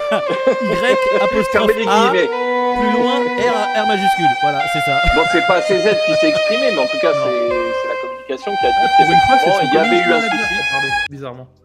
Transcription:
Already playing: D5
0.28 C5
1.81 A#4
2.32 B3 B4
3.53 G5
4.60 F5
5.60 D#5
7.04 D5
7.51 C5
8.46 G5
9.83 F5
10.31 G#5

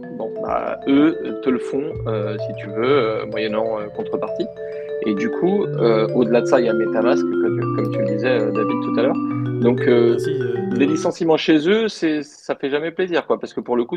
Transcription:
0.03 F3
0.20 A4
0.36 E5
0.50 F5
0.67 E5
0.82 A4
0.98 E5
1.12 A4
1.29 E4
1.44 A4
1.59 G4
1.75 A4
1.91 A#2
2.07 A4
2.23 D5
2.39 E5
2.54 D5
2.69 A4
2.86 C3
3.03 A#4
3.18 C5
3.32 D5
3.49 C5
3.66 A#4
3.80 F3
3.95 A4
4.12 D5
4.28 E5
4.42 D5
4.57 A4
4.72 D5
4.89 A4
5.04 D4
5.17 A4
5.33 G4
5.49 A4
5.64 D3
5.78 F4
5.93 C5
6.09 D5
6.25 C5
6.39 F4
6.55 C5
6.69 F4
6.87 C4
7.02 F4
7.18 E4
7.33 F4
7.48 B2
7.62 D4
7.78 B4
7.94 C#5
8.08 B4
8.24 D4
8.40 B4
8.55 D4
8.69 B3
8.85 D4
8.99 C#4
9.15 D4
9.31 B2
9.46 F#4
9.62 G4
9.78 A4
9.92 G4
10.09 F#4
10.24 G4
10.41 F#4
10.56 G3
10.71 F#4
10.88 E4
11.02 F#4

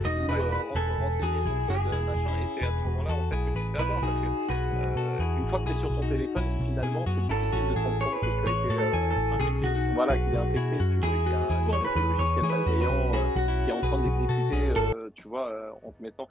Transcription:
0.05 E1 D#4 F#4 D#5
0.28 E1 E4 G#4 B4
0.52 B4
0.75 E1 A4 B4 G#5
0.98 E1
1.22 E2 F#4 G#4 A4
1.45 B1 E4 G#4
1.69 F#1 G#4
1.92 E1 E4 G#4
2.15 E1
2.28 C#4 E4
2.61 E1 G#4 B4
2.85 E1
2.90 F#4
3.08 E2 F#4 A4
3.32 B1 E4 G#4
3.55 A1 G#4 B4
3.78 B1 B3 E4 B4
4.02 B1 D#4 F#4 G#4
4.49 B1 F#4 G#4 B4
4.72 B1
4.95 B2 F#4 A4
5.19 E2 E4 G#4
5.42 A1
5.65 B1 E4 G#4
5.90 B1
6.02 D#4 F#4
6.36 B1 C#4 E4
6.60 B1
6.82 B2 E4 G#4
7.06 F#2 B3 F#4
7.29 G#1 C#4 E4 A4
7.53 A1 C#4 F#4
7.76 A1 E4 G#4
8.01 C#5
8.13 B4
8.22 A1 G#4 B4
8.46 A1 C#5
8.69 A2 F#4 A4
8.78 A4
8.93 E2 E4 G#5
9.11 A4
9.16 A1
9.40 B1 C#4 G#4
9.63 B1 F#4
9.75 D#4 F#4
10.10 B1 G#4 B4
10.33 B1
10.56 B2 E4 G#4
10.80 F#2 C#4 F#4
11.03 E2 E4 G#4
11.26 B3 F#4
11.50 E2 E4 G#4
11.73 C#5
11.85 B4
11.96 E2 G#4 B4
12.19 E2 C#5
12.42 E3 E4 G#4
12.50 B4
12.66 E2 C#4 F#4
12.81 B4
12.89 B1
13.13 C#4 F#4 G#4
13.36 B1 F#4
13.48 C#4 E4
13.83 B1 G#4 B4
14.06 B1
14.29 B2 F#4 A4
14.52 B1 C#4 G#4
14.76 G#1 F#4 A4

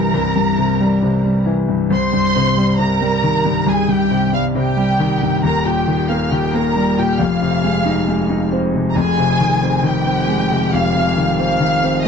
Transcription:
Already playing: C2 G2 C3 E3 G3 A#4 A#5
0.14 C2
0.36 G2
0.58 C3
0.80 G3
1.02 C3
1.24 G3
1.46 E3
1.69 G2
1.90 C2 C5 C6
2.13 G2
2.36 C3
2.57 G3
2.79 C3 A#4 A#5
3.02 G3
3.23 D#3
3.45 G2
3.66 C2 G#4 G#5
3.89 G2 G4 G5
4.11 C3
4.33 G3 F5 F6
4.55 C3 G4 G5
4.77 G3
4.99 D#3
5.22 G2
5.43 D#1 D#2 A#4 A#5
5.65 A#2 G4 G5
5.87 D#3
6.09 A#3 F5 F6
6.31 D#3 G4 G5
6.54 A#3 A#4 A#5
6.75 G3
6.97 A#2 G4 G5
7.19 F1 F2 F5 F6
7.42 C3
7.64 G#3
7.86 D#4
8.08 G#3
8.30 D#4
8.52 C4
8.74 C3
8.89 A#5
8.96 F1 F2 G#4 G#5
9.18 C3
9.40 D#3
9.62 C4
9.83 D#3 G4 G5
10.06 C4
10.28 G#3
10.50 C3
10.73 F1 F2 F5 F6
10.95 C3
11.17 D#3
11.38 C4 F5 F6
11.60 D#3
11.83 C4
12.03 D#5

